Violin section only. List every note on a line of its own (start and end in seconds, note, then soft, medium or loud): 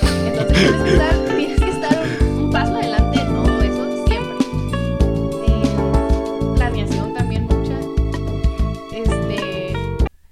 0.02 2.16 F5 medium
0.02 2.16 F6 medium
2.21 4.98 D4 medium
2.21 4.98 D6 loud
5.00 6.84 C#5 medium
5.00 6.84 C#6 medium
6.89 7.50 A4 medium
6.89 7.50 A5 medium
7.50 9.96 E5 medium
7.50 9.96 C#6 medium